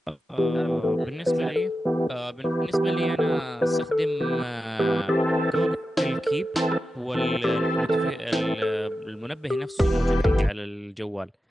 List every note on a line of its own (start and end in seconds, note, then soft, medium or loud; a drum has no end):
0.38 0.79 E3 medium
0.38 0.80 B3 medium
0.38 0.50 G4 medium
0.38 0.80 G4 medium
0.83 1.04 E3 medium
0.83 1.04 B3 medium
0.83 1.04 G4 medium
0.83 0.93 A4 medium
1.26 1.48 E3 medium
1.26 1.48 B3 medium
1.26 1.48 G4 medium
1.26 1.38 B4 medium
1.56 1.98 A4 loud
1.85 2.07 E3 medium
1.85 2.07 B3 medium
1.85 2.07 G4 medium
2.44 2.66 E3 medium
2.44 2.66 B3 medium
2.44 2.66 G4 medium
2.73 3.15 E3 medium
2.73 3.15 B3 medium
2.73 2.95 G4 loud
2.73 3.15 G4 loud
3.18 3.39 E3 medium
3.18 3.39 B3 medium
3.18 3.39 G4 medium
3.18 3.29 A4 medium
3.61 3.83 E3 medium
3.61 3.83 B3 medium
3.61 3.84 G4 medium
3.61 3.73 B4 medium
3.91 4.34 A4 medium
4.20 4.42 E3 medium
4.20 4.42 B3 medium
4.20 4.42 G4 medium
4.79 5.01 E3 medium
4.79 5.01 B3 medium
4.79 4.91 G4 medium
4.79 5.01 G4 medium
5.08 5.50 E3 medium
5.08 5.50 C4 medium
5.08 5.20 G4 medium
5.08 5.50 A4 loud
5.53 5.74 E3 medium
5.53 5.75 C4 medium
5.53 5.64 A4 medium
5.53 5.75 A4 medium
5.97 6.19 E3 medium
5.97 6.19 C4 medium
5.97 6.19 A4 medium
5.97 6.09 C5 medium
5.97 snare loud
6.27 6.69 A4 medium
6.56 6.77 E3 medium
6.56 6.78 C4 medium
6.56 6.78 A4 medium
6.56 snare loud
6.72 cross-stick medium
7.14 7.36 E3 medium
7.14 7.36 C4 medium
7.14 7.37 A4 medium
7.44 7.85 E3 medium
7.44 7.85 C4 medium
7.44 7.66 G4 loud
7.44 7.86 A4 loud
7.89 8.10 E3 medium
7.89 8.10 C4 medium
7.89 8.10 A4 medium
7.89 8.00 A4 medium
8.32 8.54 E3 medium
8.32 8.54 C4 medium
8.32 8.54 A4 medium
8.32 8.44 C5 medium
8.32 snare loud
8.62 9.04 A4 loud
9.50 9.62 G4 medium
9.79 10.21 E1 loud
9.79 10.21 E3 medium
9.79 10.21 B3 medium
9.79 10.21 G4 loud
9.79 9.91 G4 loud
9.79 kick loud
9.79 closed hi-hat medium
9.79 crash loud
10.24 10.50 G1 loud
10.24 10.45 E3 medium
10.24 10.45 B3 medium
10.24 10.45 G4 medium
10.24 10.35 A4 medium
10.24 kick medium
10.38 closed hi-hat medium